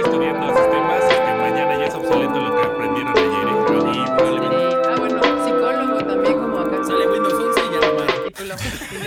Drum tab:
HH |x-----------x-----------x-----------------------x-----------------------x-----------x--x--x--x--|x-----------x--x--x--x--x-----------------------x-----------------------x-----------x---x---x---|
SD |------------------------o-----------------------------------------------o-----------------------|------------------------o-----------------------------------------------------o-----o-----o-----|
BD |o-----------------------------------------o-----------------o-----------------------------------|o-----------------o-----------------------o-----------------------------------------------------|